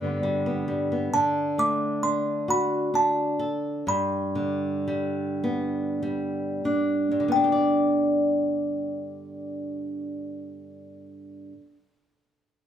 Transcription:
Already playing: G2 D3 G3 B3
0.01 B3
0.23 G3
0.46 B3
0.68 G3
0.92 B3
1.14 D3 A5
1.58 A3 D6
2.03 D4 C6
2.48 F#4 B5
2.94 D4 A5
3.39 A4
3.87 G2 B5
4.35 D3
4.88 G3
5.44 B3
6.03 G3
6.65 D4
7.11 G2
7.20 D3
7.28 B3 G5
7.36 D4
7.44 G4
7.52 D5

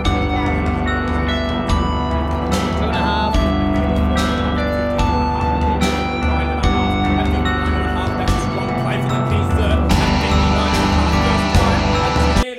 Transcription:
Already playing: G3 D4
0.04 G1 G2 E5 F#5 D6, kick, floor tom
0.45 A3, floor tom
0.66 floor tom
0.86 F#4 E6
1.08 floor tom
1.27 D4 E5
1.49 mid tom
1.68 A3 B5 D6, kick, floor tom
2.10 E3, floor tom
2.31 floor tom
2.51 A3 E6, snare, mid tom
2.73 floor tom
2.92 D4 A5, floor tom, mid tom
3.33 G1 G2 D4 B4 E5 G5 D6, kick, floor tom
3.74 B3, floor tom
3.96 floor tom
4.16 G4 E6, snare
4.38 floor tom
4.57 D4 D5
4.98 B3 A5 D6, kick, floor tom
5.39 G3, floor tom
5.61 floor tom
5.81 B3 G5 E6, snare
6.22 D4, floor tom
6.62 G1 G2 D4 E5 F#5 D6, kick, floor tom
7.04 A3, floor tom
7.26 floor tom
7.45 F#4 E6
7.66 floor tom
7.86 D4
8.07 mid tom
8.27 A3 D6, kick, snare
8.68 E3, high tom
9.09 A3 E6, mid tom
9.30 mid tom
9.50 D4, floor tom
9.71 floor tom
9.89 G1 G2 G3 D4 B4 E5 G5, kick, snare, floor tom, crash
9.98 G3 D4
10.05 G3 D4
10.13 G3 D4
10.21 G3 D4
10.28 G1 D3 G3 D4 E6, floor tom
10.37 G3 D4
10.44 G3 D4
10.52 G3 D4
10.59 G3 D4
10.67 E3 G3 D4
10.72 G1 G3, snare
10.76 D4
10.84 G3 D4
10.91 G3 D4, floor tom
10.99 G3 D4
11.06 G3 D4
11.13 G1 G3 D4 D6
11.21 G3 D4
11.30 G3 D4
11.37 G3 D4
11.45 G3 D4
11.52 G1 G3 B3 D4, kick, snare, floor tom
11.61 G3 D4
11.68 G3 D4
11.76 G3 D4
11.84 G3 D4
11.92 E3 G3 D4 E6
11.99 G3 D4
12.07 G3 D4
12.15 G3 D4, floor tom, mid tom
12.23 G3 D4
12.31 G3 D4
12.35 G1 G3, kick, snare
12.40 D4

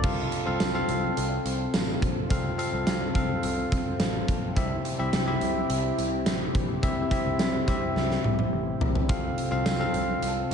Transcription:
0.03 C2 C3 C4 F4 A4 F5, kick, crash
0.32 closed hi-hat
0.45 C2 C4 F4 A4 F5
0.60 C2, snare, closed hi-hat, tambourine
0.74 C4 F4 A4 F5
0.89 C2, closed hi-hat
1.17 C2, closed hi-hat
1.45 C2, closed hi-hat
1.74 A1, snare, closed hi-hat, tambourine
2.02 A#1, kick, closed hi-hat
2.30 C2 C3 C4 F4 A4 F5, kick, closed hi-hat
2.58 C4 F4 A4 F5, closed hi-hat
2.73 C2
2.87 C2, snare, closed hi-hat, tambourine
3.14 C2 C4 F4 A4 F5, kick, closed hi-hat
3.43 C2, closed hi-hat
3.72 C2, kick, closed hi-hat
4.00 A1, snare, closed hi-hat, tambourine
4.28 A#1, kick, closed hi-hat
4.56 C2 C3 C4 E4 G4 E5, kick, closed hi-hat
4.85 closed hi-hat
4.99 C2 C4 E4 G4 E5
5.13 C2, snare, closed hi-hat, tambourine
5.27 C4 E4 G4 E5
5.41 C2, closed hi-hat
5.70 C2, closed hi-hat
5.98 C2, closed hi-hat
6.26 A1, snare, closed hi-hat, tambourine
6.55 A#1, kick, closed hi-hat
6.82 C2 C3 C4 E4 G4 E5, kick, closed hi-hat
7.11 C4 E4 G4 E5, kick, closed hi-hat
7.26 C2
7.39 C2, snare, closed hi-hat, tambourine
7.67 C2 C4 E4 G4 E5, kick, closed hi-hat
7.96 C2, snare
8.10 snare
8.24 C2, high tom
8.39 high tom
8.53 A1
8.81 A#1, floor tom
8.95 floor tom
9.09 C2 C3 C4 F4 A4 F5, kick, closed hi-hat
9.38 closed hi-hat
9.51 C2 C4 F4 A4 F5
9.66 C2, snare, closed hi-hat, tambourine
9.80 C4 F4 A4 F5
9.94 C2, closed hi-hat
10.23 C2, closed hi-hat

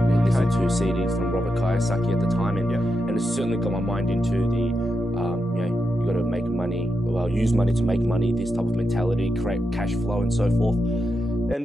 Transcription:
Already playing: A#1 A#2 A#3 F4 A#4 F5
6.19 A#1 A#2

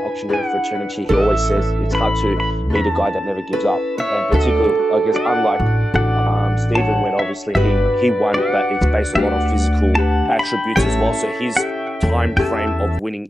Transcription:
Already playing: D4 E4 G#4 B4 G#5
0.29 D4 E4 G#4 B4
0.33 F#5
0.75 D4 E4 B4
1.09 A1 C#4 E4 A4 B4
1.14 E5
1.56 C#4 E4 B4
1.91 C#4 E4 A4 B4
1.95 B5
2.36 C#4 E4 B4 B5
2.70 E2 C#4 E4 A4 B4
2.75 A5
3.53 C#4 E4 A4 B4
3.97 C#4 E4 B4 C#5 E5
4.01 C#5
4.31 D2 D4 F#4 A4 D5
4.36 A4
4.79 D4 F#4
5.12 D4 F#4 A4 F#5
5.18 D5
5.59 A1 D4 F#4
5.94 A1 D4 F#4 A4 F#5
5.98 D5
6.75 D4 F#4 A4 C#5 F#5 A5
7.19 C#5 E5
7.55 G1 D4 F#4 G4 B4 D5
8.34 D4 F#4 G4 B4 F#5
8.38 D5
8.81 D2 D4 F#4 B4
9.15 D2 D4 F#4 G4 B4 D5 F#5
9.95 D4 G4 B4 F#5 A5
10.39 G5 B5
10.76 A1 C#4 E4 G4 A4 C#5 A5
10.80 E5
11.23 C#4 E4 A4
11.57 C#4 E4 G4 A4 G5
12.03 E2 C#4 E4 A4
12.37 E2 C#4 E4 G4 A4 E5 A5

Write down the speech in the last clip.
auctioneering fraternity, he always says it's hard to be the guy that never gives up, and particularly, I guess, unlike um, Stephen, when obviously he he won, but it's based a lot on physical attributes as well. So his time frame of winning